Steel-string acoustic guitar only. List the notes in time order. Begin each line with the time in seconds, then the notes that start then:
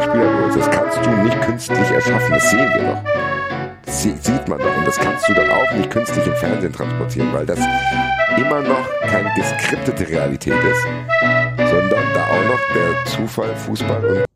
0.21 C#3 E3 A3 C#4 G#4
0.57 C#3 E3 A3 C#4 G#4
0.94 C#3 E3 A3 C#4 G#4
1.31 C#3 E3 A3 C#4 G#4
1.68 B2 F#3 A3 D4 F#4
2.05 B2 F#3 A3 D4 F#4
2.41 B2 F#3 A3 D4 F#4
2.77 B2 F#3 A3 D4 F#4
3.14 C#3 E3 A3 C#4 F#4
3.50 C#3 E3 A3 C#4 F#4
3.87 C#3 E3 A3 C#4 F#4
4.25 C#3 E3 A3 C#4 F#4
4.61 C#3 F#3 A3 D4 F#4
4.96 C#3 F#3 A3 D4 F#4
5.34 C#3 F#3 A3 D4 F#4
5.70 C#3 F#3 A3 D4 F#4
6.07 E3 B3 D4 G#4
6.44 E3 B3 D4 G#4
6.81 E3 B3 D4 G#4
7.19 E3 B3 D4 G#4
7.55 C3 G3 B3 E4 G4
7.91 C3 G3 B3 E4 G4
8.28 C3 G3 B3 E4 G4
8.64 C3 G3 B3 E4 G4
9.03 C#3 E3 A3 C#4 G#4
9.39 C#3 E3 A3 C#4 G#4
9.75 C#3 E3 A3 C#4 G#4
10.13 C#3 E3 A3 C#4 G#4
10.50 E3 B3 D4 G#4
10.85 E3 B3 D4 G#4
11.21 E3 B3 D4 G#4
11.57 E3 B3 D4 G#4
11.97 C#3 E3 A3 C#4 G#4
12.32 C#3 E3 A3 C#4 G#4
12.69 C#3 E3 A3 C#4 G#4
13.05 C#3 E3 A3 C#4 G#4
13.41 C#3 E3 A3 C#4 G#4
13.79 C#3 E3 A3 C#4 G#4
14.15 C#3 E3 A3 C#4 G#4